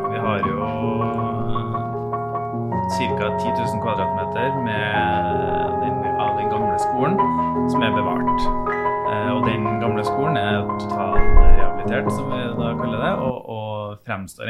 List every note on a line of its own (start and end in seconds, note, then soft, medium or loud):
0.00 0.39 G#1 soft
0.00 0.22 G#2 soft
0.00 0.45 G4 soft
0.00 0.03 F5 soft
0.00 0.21 F5 soft
0.00 0.04 C#6 soft
0.00 0.21 C#6 soft
0.00 0.40 G6 soft
0.00 0.41 C7 soft
0.22 0.43 G#2 soft
0.43 2.69 D#2 soft
0.43 0.60 C#6 soft
0.60 0.79 F5 soft
0.60 0.79 C#6 soft
0.82 1.36 A#2 soft
0.82 1.12 G#4 soft
1.01 1.16 F5 soft
1.01 1.17 C#6 soft
1.18 1.36 F5 soft
1.18 1.36 C#6 soft
1.38 1.68 A#2 soft
1.55 1.73 C#6 soft
1.73 1.92 F5 soft
1.73 1.92 C#6 soft
1.93 2.25 G#4 soft
2.12 2.30 F5 soft
2.12 2.31 C#6 soft
2.33 2.51 F5 soft
2.33 2.52 C#6 soft
2.53 2.72 A#2 soft
2.72 4.90 F#2 soft
2.72 2.90 A#5 soft
2.91 3.09 E5 soft
2.91 3.09 A#5 soft
3.10 3.62 C#3 soft
3.10 3.40 G#4 soft
3.28 3.45 E5 soft
3.28 3.45 A#5 soft
3.46 3.64 E5 soft
3.46 3.64 A#5 soft
3.63 3.94 C#3 soft
3.82 3.98 A#5 soft
4.00 4.18 E5 soft
4.00 4.18 A#5 soft
4.19 4.50 G#4 soft
4.37 4.55 E5 soft
4.37 4.55 A#5 soft
4.56 4.74 E5 soft
4.56 4.75 A#5 soft
4.76 4.94 C#3 soft
4.94 7.15 F2 soft
4.94 5.11 G#5 medium
5.13 5.29 D#5 soft
5.13 5.29 G#5 soft
5.30 5.83 C3 soft
5.30 5.59 G#4 soft
5.48 5.64 D#5 soft
5.48 5.65 G#5 soft
5.65 5.83 D#5 soft
5.65 5.83 G#5 soft
5.84 6.15 C3 soft
6.04 6.21 G#5 soft
6.22 6.40 D#5 soft
6.22 6.40 G#5 soft
6.42 6.73 G#4 soft
6.61 6.79 D#5 soft
6.61 6.79 G#5 soft
6.80 6.98 D#5 soft
6.80 6.98 G#5 soft
6.98 7.18 C3 soft
7.18 9.41 E2 soft
7.18 7.36 B5 medium
7.38 7.54 D#5 soft
7.38 7.54 B5 soft
7.54 8.08 B2 soft
7.54 7.85 G#4 soft
7.74 7.91 D#5 soft
7.74 7.91 B5 soft
7.92 8.10 D#5 soft
7.92 8.10 B5 soft
8.10 8.41 B2 soft
8.27 8.45 B5 medium
8.45 8.64 D#5 soft
8.45 8.65 B5 soft
8.66 8.98 G#4 soft
8.66 9.40 D#6 soft
8.66 9.42 G#6 soft
8.72 9.43 B6 soft
8.84 9.03 D#5 soft
8.84 9.03 B5 soft
9.05 9.23 D#5 soft
9.05 9.23 B5 soft
9.22 9.44 B2 soft
9.43 12.01 C#2 medium
9.43 9.64 C6 medium
9.65 9.84 F5 soft
9.65 9.84 C6 soft
9.86 10.48 G#2 soft
9.86 10.19 G#4 soft
10.06 10.26 F5 soft
10.06 10.26 C6 soft
10.27 10.47 F5 soft
10.27 10.47 C6 soft
10.49 10.84 G#2 soft
10.69 10.90 C6 soft
10.91 11.12 F5 soft
10.91 11.12 C6 soft
11.12 11.49 G#4 soft
11.12 12.01 C#6 soft
11.12 12.03 G#6 soft
11.18 12.04 C7 soft
11.37 11.57 F5 soft
11.37 11.57 C6 soft
11.59 11.80 F5 soft
11.59 11.80 C6 soft
11.84 12.07 G#2 soft
12.06 13.30 G#1 soft
12.06 12.30 C6 medium
12.32 12.53 D#5 soft
12.32 12.53 C6 soft
12.57 13.24 D#2 soft
12.57 12.94 A#4 soft
12.80 13.00 D#5 soft
12.80 13.00 C6 soft
13.03 13.24 D#5 soft
13.03 13.24 C6 soft
13.26 13.30 D#2 soft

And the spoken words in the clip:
Vi har jo ca. 10 000 kvadratmeter med den, av den gamle skolen som er bevart. Eh, og den gamle skolen er totalrehabilitert, som vi da kaller det, og, og fremstår